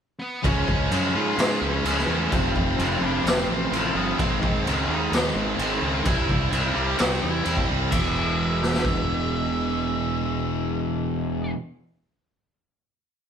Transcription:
0.19 lead electric guitar B3 B4
0.43 fingered electric bass C#2, distorted electric guitar C#3 F3 G#3 C#4, lead electric guitar C#4 C#5, kick, crash
0.68 fingered electric bass C#2, clean electric guitar F3 G#3 C#4, kick
0.90 fingered electric bass F#2, distorted electric guitar C#3 F3 G#3 C#4, crash
1.14 fingered electric bass G#2, distorted electric guitar C#3 F3 G#3 C#4, lead electric guitar F4 F5
1.37 fingered electric bass G#2, distorted electric guitar C#3 F3 G#3 C#4, snare, crash
1.61 fingered electric bass C#2, clean electric guitar F3 G#3 C#4, lead electric guitar C#4 C#5
1.84 fingered electric bass C#2, distorted electric guitar C#3 F3 G#3 C#4, crash
1.98 snare
2.07 fingered electric bass E2, distorted electric guitar C#3 F3 G#3 C#4
2.18 lead electric guitar B4
2.31 fingered electric bass F1, distorted electric guitar F2 C3 F3 A3 C4, lead electric guitar C4 C5, kick, crash
2.55 fingered electric bass F1, clean electric guitar F3 A3 C4, kick
2.78 fingered electric bass F1, distorted electric guitar F2 C3 F3 A3 C4, crash
3.00 fingered electric bass F1, distorted electric guitar F2 C3 F3 A3 C4, lead electric guitar D4 D5
3.23 fingered electric bass F1, distorted electric guitar F2 C3 F3 A3 C4, lead electric guitar C4 C5, crash
3.28 snare
3.47 fingered electric bass A1, clean electric guitar A3 C4, lead electric guitar C4 C5
3.51 clean electric guitar F3
3.71 fingered electric bass A1, distorted electric guitar F2 C3 F3 A3 C4, crash
3.94 fingered electric bass G1, distorted electric guitar F2 C3 F3 A3 C4, lead electric guitar B3 B4
4.18 fingered electric bass G#1, distorted electric guitar G#2 D#3 G#3 C4 D#4, lead electric guitar C4 C5, kick, crash
4.43 fingered electric bass G#1, kick
4.65 fingered electric bass C#2, distorted electric guitar G#2 D#3 G#3 C4 D#4, crash
4.87 fingered electric bass D#2, distorted electric guitar G#2 D#3 G#3 C4 D#4, lead electric guitar D#4 D#5
5.12 fingered electric bass D#2, distorted electric guitar G#2 D#3 G#3 C4 D#4, snare, crash
5.34 fingered electric bass G#1, lead electric guitar C4 C5
5.58 fingered electric bass G#1, distorted electric guitar G#2 D#3 G#3 C4 D#4, crash
5.82 fingered electric bass C#2, distorted electric guitar G#2 D#3 G#3 C4 D#4
6.05 fingered electric bass C2, distorted electric guitar C3 G3 C4 E4, lead electric guitar E4 E5, kick, crash
6.29 fingered electric bass C2, kick
6.50 fingered electric bass C2, distorted electric guitar C3 G3 C4 E4, crash
6.75 fingered electric bass C2, distorted electric guitar C3 G3 C4 E4, lead electric guitar G4 G5
6.97 fingered electric bass C2, distorted electric guitar C3 G3 C4 E4, lead electric guitar F#4 F#5, snare, crash
7.23 fingered electric bass E2, lead electric guitar E4 E5
7.44 fingered electric bass E2, distorted electric guitar C3 G3 C4 E4, crash
7.57 kick
7.68 fingered electric bass C2, distorted electric guitar C3 G3 C4 E4
7.90 fingered electric bass E1, overdriven electric guitar E2 B2, distorted electric guitar E3 G#3 B3 E4, lead electric guitar E5, kick, crash
7.94 overdriven electric guitar E3
8.63 snare
8.74 snare
8.85 kick

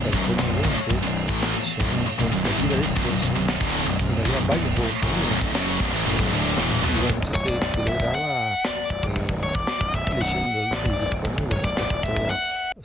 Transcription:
Already playing: picked electric bass B0
0.12 picked electric bass B0, distorted electric guitar B1 F#2, kick
0.24 picked electric bass B0, distorted electric guitar B1 F#2
0.38 picked electric bass B0, distorted electric guitar B1 F#2, snare, crash
0.64 picked electric bass D1, distorted electric guitar D2 A2, kick
0.77 muted distorted electric guitar stroke, muted picked electric bass stroke
0.89 picked electric bass B0, distorted electric guitar B1 F#2, kick, crash
1.02 picked electric bass B0, distorted electric guitar B1 F#2
1.29 picked electric bass A1, distorted electric guitar A2 E3 A3, kick
1.42 snare, crash
1.80 picked electric bass B0, distorted electric guitar B1 F#2, kick
1.92 picked electric bass B0, distorted electric guitar B1 F#2, crash
2.06 muted picked electric bass stroke, muted distorted electric guitar stroke
2.18 picked electric bass B0, distorted electric guitar B1 F#2
2.31 picked electric bass B0, distorted electric guitar B1 F#2
2.44 picked electric bass A1, distorted electric guitar A2 E3, snare, crash
2.57 picked electric bass B0, distorted electric guitar B1 F#2
2.71 picked electric bass B0, distorted electric guitar B1 F#2
2.83 picked electric bass B0, distorted electric guitar B1 F#2
2.95 picked electric bass B0, distorted electric guitar B1 F#2, kick, crash
3.09 picked electric bass B0, distorted electric guitar B1 F#2
3.22 picked electric bass B0, distorted electric guitar B1 F#2
3.34 picked electric bass B0, distorted electric guitar B1 F#2
3.48 snare, crash
3.60 picked electric bass D1, distorted electric guitar D2 A2 D3, kick
3.85 picked electric bass B0, distorted electric guitar B1 F#2
3.99 picked electric bass B0, distorted electric guitar B1 F#2, kick, crash
4.25 picked electric bass B0, distorted electric guitar B1 F#2, kick
4.37 picked electric bass B0, distorted electric guitar B1 F#2
4.51 picked electric bass B0, distorted electric guitar B1 F#2, snare, crash
4.76 picked electric bass D1, distorted electric guitar D2 A2, kick
4.89 muted picked electric bass stroke, muted distorted electric guitar stroke
5.02 picked electric bass F#1, distorted electric guitar F#2 C#3 F#3, kick, crash
5.27 picked electric bass B0, distorted electric guitar B1 F#2
5.40 picked electric bass D1, distorted electric guitar D2 A2, kick
5.54 picked electric bass F#1, distorted electric guitar F#2 C#3 F#3, snare, crash
5.80 picked electric bass B0, distorted electric guitar B1 F#2, kick
5.92 picked electric bass A1, distorted electric guitar A2 E3
6.05 picked electric bass F#1, distorted electric guitar F#2 C#3, crash
6.18 picked electric bass B0, distorted electric guitar B1 F#2, kick
6.30 picked electric bass D1, distorted electric guitar D2 A2 D3
6.57 picked electric bass E1, distorted electric guitar E2 B2 E3, snare
6.71 high tom
6.82 picked electric bass B1, distorted electric guitar B2 F#3 B3, mid tom
6.97 floor tom
7.09 picked electric bass B0, kick, open hi-hat
7.22 picked electric bass B0, kick
7.35 picked electric bass B0, lead electric guitar C#5, kick
7.48 picked electric bass B0, lead electric guitar D5, kick
7.60 picked electric bass B0, snare, open hi-hat
7.74 picked electric bass D1, kick
7.87 picked electric bass B0, lead electric guitar E5, kick
7.99 picked electric bass B0, kick
8.13 lead electric guitar F#5, open hi-hat
8.64 lead electric guitar D5, snare, open hi-hat
8.90 picked electric bass B0, kick
9.03 picked electric bass B0, kick
9.16 kick, open hi-hat
9.28 picked electric bass B0, kick
9.43 lead electric guitar C#5
9.54 picked electric bass E1, lead electric guitar D5, kick
9.67 muted picked electric bass stroke, snare, open hi-hat
9.80 picked electric bass B0, kick
9.93 picked electric bass B0, lead electric guitar E5, kick
10.07 picked electric bass B0, kick
10.12 lead electric guitar E5
10.20 lead electric guitar F#5, open hi-hat
10.45 muted picked electric bass stroke
10.71 picked electric bass A1, lead electric guitar D5, snare, open hi-hat
10.85 picked electric bass B0, kick
11.11 picked electric bass B0, kick
11.25 picked electric bass B0, kick, open hi-hat
11.38 picked electric bass B0, kick
11.50 picked electric bass B0, lead electric guitar C#5, kick
11.64 picked electric bass B0, lead electric guitar D5, kick
11.77 picked electric bass B0, snare, open hi-hat
11.90 picked electric bass D1, kick
12.03 picked electric bass B0, lead electric guitar E5, kick
12.16 picked electric bass B0, kick
12.29 lead electric guitar F#5, open hi-hat

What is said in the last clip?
California Games es, son, bueno, cualquiera de estos son en realidad varios juegos en uno. Em, y bueno, eso se, lograba eh, leyendo el, disco, ¿no? Y bueno, acá está todo, o